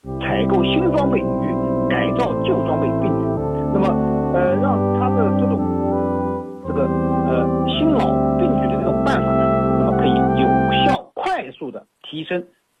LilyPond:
<<
  \new Staff \with { instrumentName = "Cornet" } { \time 6/8 \key c \major \tempo 4. = 55 g'4 b'8 c''4 d''8 | c''4 g'8 a'8 fis'4 | g'4. a'8 b'8 r8 | c''4 d''8 e''4. |
\key a \dorian e''4. fis''8 g''4 | }
  \new Staff \with { instrumentName = "Trumpet" } { \time 6/8 \key c \major e'4. e'4. | e'4. d'4. | d'4. g'4 r8 | g'4. g'4. |
\key a \dorian g'2. | }
  \new Staff \with { instrumentName = "French horn" } { \time 6/8 \key c \major c'4. c'4. | c'4. c'4. | b8. c'8. d'4 r8 | c'4. c'4. |
\key a \dorian c'2. | }
  \new Staff \with { instrumentName = "Trombone" } { \clef bass \time 6/8 \key c \major g4. g4. | a4. a4. | g4. g4 r8 | g4. g4. |
\key a \dorian a2. | }
  \new Staff \with { instrumentName = "Tuba" } { \clef bass \time 6/8 \key c \major c,4. b,,4. | a,,4. d,4. | g,4. f,4 r8 | e,4. d,4. |
\key a \dorian c,2. | }
>>